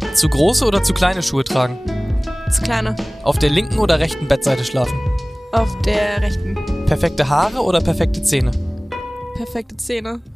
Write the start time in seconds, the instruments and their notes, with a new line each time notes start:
0.01 hollow-body jazz guitar A4, snare, closed hi-hat
0.24 kick
0.38 upright bass G1, closed hi-hat
0.74 upright bass F#1, tine electric piano A#3 C#4 E4 F#4 C#5, hollow-body jazz guitar A#4, closed hi-hat
1.13 closed hi-hat
1.49 hollow-body jazz guitar F#4, snare, closed hi-hat
1.85 upright bass G#1, tine electric piano A#3 C#4 E4 F#4 G#4, hollow-body jazz guitar E4, closed hi-hat
2.10 kick
2.24 hollow-body jazz guitar E4, closed hi-hat
2.47 kick
2.61 upright bass A#1, hollow-body jazz guitar E4, closed hi-hat
2.97 snare, closed hi-hat
3.34 upright bass C2, hollow-body jazz guitar G#4, kick, closed hi-hat
3.70 upright bass B1, tine electric piano A3 B3 D4 F#4 B4, kick, closed hi-hat
4.09 hollow-body jazz guitar A4, closed hi-hat
4.46 hollow-body jazz guitar A4, snare, closed hi-hat
4.83 upright bass C#2, hollow-body jazz guitar B4, closed hi-hat
5.06 kick
5.19 closed hi-hat
5.57 upright bass B1, hollow-body jazz guitar B4, kick, closed hi-hat
5.80 kick
5.93 hollow-body jazz guitar A4, snare, closed hi-hat
6.17 kick
6.30 upright bass F2, closed hi-hat
6.56 hollow-body jazz guitar G#4
6.67 upright bass E2, tine electric piano G#3 D4 E4 F#4 C#5, closed hi-hat
7.06 closed hi-hat
7.42 snare, closed hi-hat
7.78 upright bass F#2, tine electric piano G#3 D4 E4 F#4 D5, closed hi-hat
8.03 kick
8.15 closed hi-hat
8.40 kick
8.53 upright bass E2, closed hi-hat
8.92 hollow-body jazz guitar B4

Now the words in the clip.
Zu große oder zu kleine Schuhe tragen? Zu kleine. Auf der linken oder rechten Bettseite schlafen? Auf der rechten. Perfekte Haare oder perfekte Zähne? Perfekte Zähne.